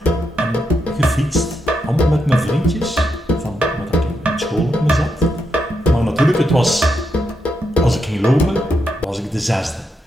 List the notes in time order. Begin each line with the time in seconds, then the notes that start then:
0.06 bombo rim, bombo low, cowbell, djembe slap, djembe bass, low conga
0.22 djembe tone
0.38 bombo rim, high conga
0.54 cowbell, djembe slap
0.70 djembe tone, low conga, djembe bass
0.86 cowbell, high conga
1.03 bombo rim, bombo low, djembe slap
1.19 djembe tone
1.35 cowbell, high conga, djembe bass, low conga
1.51 djembe slap
1.67 bombo rim, cowbell, djembe tone
1.83 djembe slap, high conga
1.99 bombo rim, bombo low, cowbell, djembe slap, djembe bass, low conga
2.15 djembe tone
2.32 bombo rim, high conga
2.48 cowbell, djembe slap
2.64 djembe tone, djembe bass, low conga
2.81 cowbell, high conga
2.97 bombo rim, bombo low, djembe slap
3.13 djembe tone
3.29 cowbell, high conga, djembe bass, low conga
3.45 djembe slap
3.61 bombo rim, cowbell, djembe tone
3.77 djembe slap, high conga
3.93 bombo rim, bombo low, cowbell, djembe slap, djembe bass, low conga
4.10 djembe tone
4.26 bombo rim, high conga
4.41 cowbell, djembe slap
4.57 djembe tone, low conga
4.74 cowbell, high conga
4.89 bombo rim, bombo low, djembe slap
5.05 djembe tone
5.21 cowbell, high conga, djembe bass, low conga
5.38 djembe slap
5.54 bombo rim, cowbell, djembe tone
5.70 djembe slap, high conga
5.86 bombo rim, bombo low, cowbell, djembe slap, djembe bass, low conga
6.02 djembe slap, djembe tone
6.19 bombo rim
6.34 bombo rim, cowbell, djembe slap
6.50 bombo rim, djembe tone, low conga
6.66 cowbell, djembe slap, high conga
6.82 bombo rim, bombo low, djembe slap
6.98 bombo rim, djembe slap, djembe tone
7.14 cowbell, djembe slap, high conga, djembe bass
7.29 bombo rim, djembe slap, high conga
7.45 cowbell, djembe slap, djembe tone
7.62 bombo rim, high conga
7.76 bombo rim, bombo low, cowbell, djembe tone, high conga, djembe bass, low conga
7.93 djembe slap, high conga
8.08 djembe slap
8.24 bombo rim, cowbell
8.40 djembe slap, djembe bass, low conga
8.56 bombo rim, cowbell, high conga
8.71 bombo rim, bombo low, djembe tone, high conga
8.86 bombo rim, djembe slap